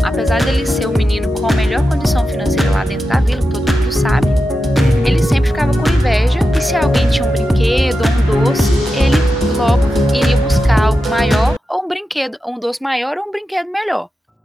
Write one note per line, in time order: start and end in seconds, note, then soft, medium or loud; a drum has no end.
0.00 8.55 C#3 medium
0.00 3.91 F#3 medium
0.00 3.91 A#3 medium
0.00 2.02 D#4 medium
0.00 0.15 D#5 loud
0.00 closed hi-hat medium
0.00 shaker medium
0.13 0.55 C#4 medium
0.13 0.55 D#4 medium
0.13 0.55 F#4 medium
0.13 0.42 C#5 loud
0.13 shaker medium
0.27 0.36 D#2 loud
0.27 closed hi-hat medium
0.27 shaker medium
0.40 0.58 C#2 loud
0.40 0.97 A#4 loud
0.40 kick loud
0.40 snare medium
0.40 clap loud
0.40 shaker medium
0.55 closed hi-hat medium
0.55 shaker medium
0.68 0.85 D#2 medium
0.68 1.50 C#4 medium
0.68 1.51 D#4 medium
0.68 1.51 F4 medium
0.68 shaker medium
0.82 closed hi-hat medium
0.82 shaker medium
0.95 1.25 G#4 medium
0.95 kick loud
0.95 shaker medium
1.09 closed hi-hat soft
1.09 shaker soft
1.23 1.39 D#2 medium
1.23 1.77 F#4 medium
1.23 shaker medium
1.36 closed hi-hat medium
1.36 shaker medium
1.49 1.67 C#2 medium
1.49 kick loud
1.49 snare medium
1.49 clap loud
1.49 shaker medium
1.64 closed hi-hat soft
1.64 shaker soft
1.77 1.94 C#2 medium
1.77 shaker medium
1.91 closed hi-hat medium
1.91 shaker medium
2.04 2.21 D#2 loud
2.04 2.35 C#4 medium
2.04 3.94 C#4 medium
2.04 2.36 D#4 medium
2.04 2.36 F#4 medium
2.04 2.34 D#5 loud
2.04 kick loud
2.04 shaker medium
2.18 closed hi-hat medium
2.18 shaker medium
2.32 2.61 C#5 loud
2.32 shaker medium
2.45 2.54 D#2 medium
2.45 3.28 C#4 medium
2.45 3.28 D#4 medium
2.45 3.28 F#4 medium
2.45 closed hi-hat medium
2.45 shaker medium
2.58 2.76 C#2 loud
2.58 3.16 A#4 loud
2.58 kick loud
2.58 snare medium
2.58 clap loud
2.58 shaker medium
2.73 closed hi-hat medium
2.73 shaker medium
2.86 3.03 D#2 medium
2.86 shaker medium
3.00 closed hi-hat medium
3.00 shaker medium
3.14 3.40 G#4 loud
3.14 kick loud
3.14 shaker medium
3.27 closed hi-hat soft
3.27 shaker soft
3.41 3.57 D#2 medium
3.41 3.92 F#4 medium
3.41 shaker medium
3.55 closed hi-hat medium
3.55 shaker medium
3.68 3.76 D#3 loud
3.68 kick loud
3.68 snare medium
3.68 clap loud
3.68 shaker medium
3.82 closed hi-hat soft
3.82 shaker soft
3.95 4.04 C#2 medium
3.95 8.55 F#3 medium
3.95 8.55 G#3 medium
3.95 4.39 C#4 medium
3.95 4.39 F#4 medium
3.95 6.12 F#4 medium
3.95 4.39 G#4 medium
3.95 shaker medium
4.09 4.17 B1 loud
4.09 closed hi-hat medium
4.09 shaker medium
4.23 4.39 C#2 loud
4.23 4.51 D#5 loud
4.23 kick loud
4.23 shaker medium
4.37 closed hi-hat medium
4.37 shaker medium
4.50 4.91 C#4 medium
4.50 4.91 F#4 medium
4.50 4.92 G#4 medium
4.50 4.78 C#5 loud
4.50 shaker medium
4.64 4.72 C#2 medium
4.64 closed hi-hat medium
4.64 shaker medium
4.76 4.94 G#1 medium
4.76 5.33 A#4 loud
4.76 kick loud
4.76 snare medium
4.76 clap loud
4.76 shaker medium
4.91 closed hi-hat medium
4.91 shaker medium
5.05 5.21 A#1 medium
5.05 5.87 C#4 medium
5.05 5.87 F#4 medium
5.05 5.87 B4 medium
5.05 shaker medium
5.18 closed hi-hat medium
5.18 shaker medium
5.32 5.60 G#4 medium
5.32 kick loud
5.32 shaker medium
5.46 closed hi-hat soft
5.46 shaker soft
5.59 5.76 A#1 medium
5.59 6.14 F#4 medium
5.59 shaker medium
5.73 closed hi-hat medium
5.73 shaker medium
5.86 6.14 G#1 medium
5.86 kick loud
5.86 snare medium
5.86 clap loud
5.86 shaker medium
6.00 closed hi-hat soft
6.00 shaker soft
6.14 6.30 B1 medium
6.14 8.57 F5 medium
6.14 shaker medium
6.27 closed hi-hat medium
6.27 shaker medium
6.41 6.58 C#2 loud
6.41 6.72 C#4 medium
6.41 6.72 F#4 medium
6.41 6.72 G#4 medium
6.41 6.70 D#5 loud
6.41 kick loud
6.41 riser medium
6.41 shaker medium
6.55 clap medium
6.55 closed hi-hat medium
6.55 shaker medium
6.68 7.38 C#5 loud
6.68 shaker medium
6.82 6.90 C#2 loud
6.82 7.64 C#4 medium
6.82 7.64 F#4 medium
6.82 7.65 G#4 medium
6.82 closed hi-hat medium
6.82 shaker medium
6.95 7.12 A#1 medium
6.95 kick loud
6.95 snare medium
6.95 clap loud
6.95 shaker medium
7.09 closed hi-hat medium
7.09 shaker soft
7.23 7.39 C#2 medium
7.23 shaker medium
7.36 8.32 F#4 medium
7.36 closed hi-hat medium
7.36 shaker medium
7.50 7.67 C#3 loud
7.50 kick loud
7.50 shaker medium
7.64 closed hi-hat soft
7.64 shaker soft
7.77 7.94 D#2 medium
7.77 shaker medium
7.91 closed hi-hat medium
7.91 shaker medium
8.04 muted upright bass stroke soft
8.04 kick loud
8.04 snare medium
8.04 clap loud
8.04 shaker medium
8.18 8.27 C#2 loud
8.18 closed hi-hat soft
8.18 shaker soft
8.32 8.48 C#3 medium
8.32 8.52 C#4 medium
8.32 8.53 F#4 medium
8.32 8.53 G#4 loud
8.32 shaker medium
8.46 closed hi-hat medium
8.46 shaker medium
8.59 8.76 C#2 loud
8.59 11.57 C#3 medium
8.59 11.57 F3 medium
8.59 8.90 G#3 medium
8.59 11.57 G#3 medium
8.59 8.90 C#4 medium
8.59 11.57 F4 medium
8.59 8.90 F4 medium
8.59 8.84 G#4 medium
8.59 8.90 G#4 medium
8.59 kick loud
8.59 crash loud
8.59 downlifter medium
8.59 shaker medium
8.73 closed hi-hat medium
8.73 shaker medium
8.86 9.70 B4 loud
8.86 clap medium
8.86 open hi-hat medium
8.86 shaker medium
9.00 9.17 C#2 loud
9.00 9.31 G#3 medium
9.00 9.31 C#4 medium
9.00 9.31 F4 medium
9.00 9.31 G#4 medium
9.00 closed hi-hat medium
9.00 shaker medium
9.13 kick loud
9.13 snare medium
9.13 clap loud
9.13 clap medium
9.13 shaker medium
9.27 closed hi-hat medium
9.27 shaker medium
9.41 9.58 D#2 medium
9.41 9.72 G#3 medium
9.41 9.72 C#4 medium
9.41 9.72 F4 medium
9.41 9.72 B4 medium
9.41 open hi-hat medium
9.41 shaker medium
9.55 closed hi-hat medium
9.55 shaker medium
9.68 10.09 C#5 loud
9.68 kick loud
9.68 shaker medium
9.82 9.92 G#3 medium
9.82 9.92 C#4 medium
9.82 9.92 F4 medium
9.82 9.92 G#4 medium
9.82 closed hi-hat medium
9.82 shaker soft
9.95 10.12 C#2 loud
9.95 10.57 G#3 medium
9.95 10.57 C#4 medium
9.95 10.58 F4 medium
9.95 10.58 G#4 medium
9.95 open hi-hat medium
9.95 shaker medium
10.09 10.47 C#5 loud
10.09 closed hi-hat medium
10.09 shaker medium
10.22 10.31 C#3 loud
10.22 kick loud
10.22 snare medium
10.22 clap loud
10.22 clap medium
10.22 shaker medium
10.36 closed hi-hat soft
10.36 shaker soft
10.50 10.58 C#2 loud
10.50 open hi-hat medium
10.50 shaker medium
10.64 10.77 B1 medium
10.64 closed hi-hat medium
10.64 shaker medium
10.77 10.94 C#2 loud
10.77 11.08 G#3 medium
10.77 11.08 C#4 medium
10.77 11.08 F4 medium
10.77 10.90 G#4 medium
10.77 11.09 G#4 medium
10.77 kick loud
10.77 shaker medium
10.91 closed hi-hat medium
10.91 shaker medium
11.05 11.57 B4 loud
11.05 clap medium
11.05 open hi-hat medium
11.05 shaker medium
11.18 11.35 C#2 medium
11.18 11.49 G#3 medium
11.18 11.49 C#4 medium
11.18 11.49 F4 medium
11.18 11.49 G#4 medium
11.18 closed hi-hat medium
11.18 shaker medium
11.31 kick loud
11.31 snare medium
11.31 clap medium
11.31 clap loud
11.31 shaker medium
11.46 closed hi-hat medium
11.46 shaker medium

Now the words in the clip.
Apesar dele ser o menino com a melhor condição financeira lá dentro da vila, que todo mundo sabe, Uhum. ele sempre ficava com inveja e se alguém tinha um brinquedo ou um doce, ele logo iria buscar algo maior ou um brinquedo, um doce maior ou um brinquedo melhor